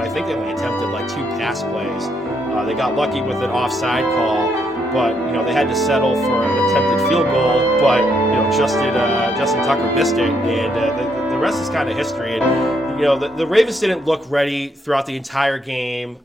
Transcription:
Already playing: C2 G2 C4 D4 E4 F4 F5
0.13 D4 E4 G4 G5
0.35 E4
0.46 A4 A5
0.56 G2 D4 B4 B5
0.78 G4
0.97 B3 F4 G4 G5
1.19 F4 G4 F5
1.41 D3 G3 E4 E5
1.62 G4
1.82 B3 D4 F4 D5
2.03 F4 G4 F5
2.24 C2 C4 E4 E5
2.46 G4
2.66 A3 D4 F4 D5
2.87 E4 G4 E5
3.08 G2 G3
3.29 G4 G5
3.49 E4 F4 A4 A5
3.70 G4
3.82 B4 B5
3.92 E2 C5 C6
4.13 G4
4.33 F4 A4 A5
4.54 G4 G5
4.74 E2 C4 F4 F5
4.96 G3
5.16 F3 B3 E4 E5
5.38 G4
5.59 F2 A3 A4 A5
5.80 D4
6.00 C4
6.22 D4 C5 C6
6.42 G2 G3 B4 B5
6.63 D4
6.83 C4
7.04 D4 D5 D6
7.25 C2 E3 C5 C6
7.47 E4
7.67 A3 D4
7.88 E4 B4 B5
8.09 G2 A4 A5
8.31 E4
8.53 D4
8.71 E4 G4 G5
8.93 E2 G3 G4 G5
9.14 E4
9.35 B3 D4 A4 A5
9.55 E4 G4 G5
9.76 F2 A3 F4 F5
9.99 D4 C5
10.19 G2 B3 D4 D5
10.31 C4 C5
10.42 E4 F4 B4 E5
10.54 D4 D5
10.63 C2 C4 D4 D5
10.87 E4
11.07 C4 D4 E4 C5
11.30 E4
11.52 G2 D4
11.74 E4
11.97 D4
12.18 E4 F4
12.40 C2 C3 G3 C4 E4 C5 E5

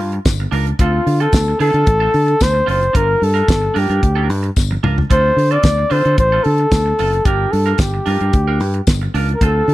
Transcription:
Already playing: F4
0.00 G2
0.12 muted clean electric guitar stroke, closed hi-hat
0.25 G1, kick, snare, closed hi-hat, tambourine
0.40 muted clean electric guitar stroke
0.51 C#2 D4 F4 A#4, open hi-hat
0.67 muted clean electric guitar stroke, closed hi-hat
0.79 D2 C4 F4 A4, kick, closed hi-hat
1.06 D3, muted clean electric guitar stroke, open hi-hat
1.20 C4 F4 A4, closed hi-hat
1.32 D2, kick, snare, closed hi-hat, tambourine
1.48 muted clean electric guitar stroke
1.59 D3 C4 F4 A4, open hi-hat
1.74 D3 C4 F4 A4, closed hi-hat
1.86 A1, muted clean electric guitar stroke, kick, closed hi-hat
2.00 C4 F4 A4
2.13 D3, muted clean electric guitar stroke, open hi-hat
2.27 muted clean electric guitar stroke, closed hi-hat
2.41 D2 C5, kick, snare, closed hi-hat, tambourine
2.54 muted clean electric guitar stroke
2.66 F#1 C4 F4 A4 C5, open hi-hat
2.81 muted clean electric guitar stroke, closed hi-hat
2.93 G1 D4 F4 A#4, kick, closed hi-hat
3.20 G2 A4, muted clean electric guitar stroke, open hi-hat
3.34 D4 F4 A#4, closed hi-hat
3.48 G1, muted clean electric guitar stroke, kick, snare, closed hi-hat, tambourine
3.62 muted clean electric guitar stroke
3.74 G2 D4 F4 A#4, open hi-hat
3.79 G4
3.89 G2 D4 F4 A#4, closed hi-hat
4.01 D2, muted clean electric guitar stroke, kick, closed hi-hat
4.15 D4 F4 A#4
4.29 G2, muted clean electric guitar stroke, open hi-hat
4.43 muted clean electric guitar stroke, closed hi-hat
4.56 G1, kick, snare, tambourine
4.71 muted clean electric guitar stroke, high tom
4.83 C#2 D4 F4 A#4, mid tom
4.98 muted clean electric guitar stroke, floor tom
5.10 D2 C4 F4 A4 C5, kick, closed hi-hat
5.37 D3, muted clean electric guitar stroke, open hi-hat
5.51 C4 F4 A4 D5, closed hi-hat
5.63 D2, muted clean electric guitar stroke, kick, snare, closed hi-hat, tambourine
5.78 muted clean electric guitar stroke
5.90 D3 C4 F4 A4 C5, open hi-hat
6.05 D3 C4 F4 A4, closed hi-hat
6.18 A1 C5, muted clean electric guitar stroke, kick, closed hi-hat
6.32 C4 F4 A4
6.44 D3 A4, muted clean electric guitar stroke, open hi-hat
6.58 muted clean electric guitar stroke, closed hi-hat
6.71 D2, kick, snare, closed hi-hat, tambourine
6.86 muted clean electric guitar stroke
6.99 F#1 C4 F4 A4, open hi-hat
7.13 muted clean electric guitar stroke, closed hi-hat
7.25 G1 D4 F4 G4 A#4, kick, closed hi-hat
7.52 G2 A4, muted clean electric guitar stroke, open hi-hat
7.66 D4 F4 A#4, closed hi-hat
7.74 A4, closed hi-hat
7.79 G1 G4, kick, snare, tambourine
7.94 muted clean electric guitar stroke
8.06 G2 D4 F4 A#4, open hi-hat
8.21 G2 D4 F4 A#4, closed hi-hat
8.33 D2, muted clean electric guitar stroke, kick, closed hi-hat
8.47 D4 F4 A#4
8.60 G2, muted clean electric guitar stroke, open hi-hat
8.74 muted clean electric guitar stroke, closed hi-hat
8.87 G1, kick, snare, closed hi-hat, tambourine
9.02 muted clean electric guitar stroke
9.14 C#2 D4 F4 A#4, open hi-hat
9.29 muted clean electric guitar stroke, closed hi-hat
9.35 A#4
9.41 D2 C4 F4 A4, kick, closed hi-hat
9.68 D3, muted clean electric guitar stroke, open hi-hat

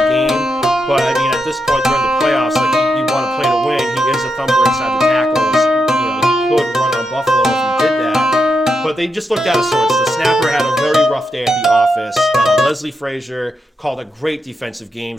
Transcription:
Already playing: D#4
0.29 C4
0.63 F4
0.98 A#4
1.15 C5
1.33 A#4
1.68 C5
1.85 C4
2.21 D#4
2.55 C4
2.73 D#4
3.08 C4
3.44 F4
3.79 A#4
3.97 C5
4.14 A#4
4.48 C5
4.65 C4
5.01 D#4
5.36 C4
5.53 D#4
5.88 C4
6.23 F4
6.58 A#4
6.75 C5
6.92 A#4
7.27 C5
7.45 C4
7.80 D#4
8.15 C4
8.33 D#4
8.67 C4
9.36 E4
9.54 F4
9.72 A4
9.90 C5
10.07 A#4
10.25 A4
10.42 A#4
10.60 C5
10.77 C#5
10.94 D#5
11.47 F#5
11.64 F5
12.16 D#5
12.34 C#5
12.46 D#5
12.58 C#5

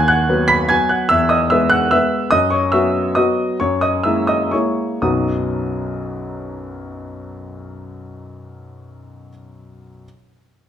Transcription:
Already playing: D#2 G#5 G#6
0.08 F#5 F#6
0.29 F#3 B3 B4
0.48 B5 B6
0.69 F#3 B3 B4 G#5 G#6
0.89 F#5 F#6
1.09 E2 E5 E6
1.29 D#5 D#6
1.50 G#3 B3 B4 E5 E6
1.70 F#5 F#6
1.91 G#3 B3 B4 E5 E6
2.31 F#2 D#5 D#6
2.50 C#5 C#6
2.72 F#3 B3 F#4 E5 E6
3.15 F#3 B3 F#4 D#5 D#6
3.60 F#2 C#5 C#6
3.81 D#5 D#6
4.04 G#3 A#3 E4 E5 E6
4.27 D#5 D#6
4.51 G#3 A#3 E4 C#5 C#6
5.02 B1 F#2 F#3 B3 D#4 F#4 D#6

